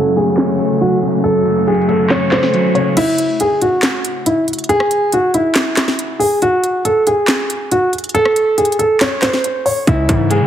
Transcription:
Already playing: F#2 C#3 F#3 A3 C#4 F#4 A4
0.16 A3 G#4, closed hi-hat
0.37 C#4, snare, clap, closed hi-hat
0.59 A3, closed hi-hat
0.81 F#3 F#4, closed hi-hat
1.02 C#3, closed hi-hat
1.08 closed hi-hat
1.13 closed hi-hat
1.19 closed hi-hat
1.24 F#2 A4, closed hi-hat
1.45 C#3, closed hi-hat
1.67 F#3 G#4, closed hi-hat
1.75 closed hi-hat
1.82 closed hi-hat
1.88 A3 A4, closed hi-hat
2.10 C#4 C#5, snare, clap, closed hi-hat
2.32 A3 C5, snare, clap, closed hi-hat
2.43 snare
2.54 F#3, closed hi-hat
2.75 C#3 C#5, closed hi-hat
2.97 E4, closed hi-hat, crash
3.18 closed hi-hat
3.40 G#4, closed hi-hat
3.62 F#4, closed hi-hat
3.83 snare, clap, closed hi-hat
4.05 closed hi-hat
4.26 E4, closed hi-hat
4.48 closed hi-hat
4.53 closed hi-hat
4.59 closed hi-hat
4.64 closed hi-hat
4.69 G#4, closed hi-hat
4.80 cross-stick
4.91 closed hi-hat
5.12 F#4, closed hi-hat
5.34 E4, closed hi-hat
5.55 snare, clap, closed hi-hat
5.77 snare, clap, closed hi-hat
5.88 snare
5.99 closed hi-hat
6.19 G#4, open hi-hat
6.42 F#4, closed hi-hat
6.64 closed hi-hat
6.85 A4, closed hi-hat
7.07 G#4, closed hi-hat
7.28 snare, clap, closed hi-hat
7.50 closed hi-hat
7.71 F#4, closed hi-hat
7.93 closed hi-hat
7.98 closed hi-hat
8.04 closed hi-hat
8.09 closed hi-hat
8.14 A4, closed hi-hat
8.25 cross-stick
8.36 closed hi-hat
8.58 G#4, closed hi-hat
8.65 closed hi-hat
8.72 closed hi-hat
8.79 A4, closed hi-hat
9.01 C#5, cross-stick, snare, clap, closed hi-hat
9.22 C5, snare, clap, closed hi-hat
9.33 snare
9.44 closed hi-hat
9.66 C#5, open hi-hat
9.87 C#2 C#3 E4, kick, closed hi-hat
10.09 G#2 E3, kick, closed hi-hat
10.30 G#3 G#4, closed hi-hat
10.41 E3

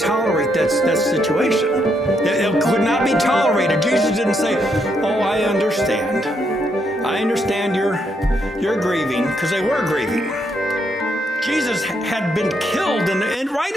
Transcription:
Already playing: A#4 G#5
0.02 F2 G#3 D5
0.25 F2 G#3 C5 D5
0.36 F2 D4 G#5
0.59 F2 G#3 D5
0.70 F2 D4 D5 G#5
0.82 F2 C4 F5
0.93 F2 G#3 D5
1.04 F2 D4 G#5
1.16 F#2 A3 A4 D5
1.27 F#2 D4 A5
1.38 F#2 C4 F#5
1.50 F#2 A3 D5
1.73 F#2 C4 F#5
1.84 F#2 A3 D5
2.07 G2 G3 A#4 D5
2.18 G2 D4 A#5
2.41 G2 G3 D5
2.53 G2 D4 D#5 A#5
2.64 G2 A#3 F5 G5
2.76 G2 G3 D5
2.87 G2 D4 A#5
2.99 G2 G3 C5 G5
3.10 G2 D#4 F5 G5
3.21 G2 C4 D#5
3.33 G2 G3 C5
3.44 C5 D#5
3.56 G2 C4 D5 D#5
3.67 G2 G3 C5
3.91 G2 G3 C5 D#5 G5
4.03 G2 D#4 G5
4.22 G2 D5
4.26 G3 C5
4.38 G2 D#4 G5
4.49 G2 C4 C5 D#5
4.61 G2 G3 C5
4.73 G2 D#4 G5
4.84 G2 G3 G4 A#4
4.95 G2 D4 A4 G5
5.06 G2 A#3 D5
5.18 G2 G3 A#4
5.30 A#4
5.42 G2 A#3 D5
5.53 G2 G3 A#4 D5
5.77 C3 G3 C5 D#5 G5
5.88 C3 D#4 C5 G5
6.13 C3 G3 C5
6.24 D3 D4 A4 F#5 A5
6.36 D3 C4 F#4 F#5
6.49 D3 A3 D5
6.60 D3 D4 A5
6.73 G2 G3 G4 D5 G5
6.85 G2 D4 A#5
6.97 G2 A#3 G5
7.09 G2 G3 D5
7.22 D#5
7.34 G2 A#3 F5
7.46 G2 G3
7.70 G2 G3 G5
7.82 G2 D4
7.93 A5
8.06 G2 G3
8.18 G2 D4 A#5
8.29 G2 A#3 G5
8.41 G2 G3 C5
8.54 G2 D4
8.65 G2 D5
8.77 D#5
9.13 A#3 D4 D5 G5
9.25 C5
9.60 D2 A#4
9.72 A4
10.06 A#3 D4 A#4 G5
10.31 D5
10.54 G2 C5
10.77 A#4
11.00 A3 D#4 C5 A5
11.47 G2
11.93 A3 D#4 A5
12.16 C5
12.40 F#2 D5
12.52 D#5
12.86 A3 D4 D5 A5
12.97 C5
13.31 F#2 A#4

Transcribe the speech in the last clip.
tolerate that, that situation. It, it could not be tolerated. Jesus didn't say, Oh, I understand. I understand you're, you're grieving, because they were grieving. Jesus had been killed and right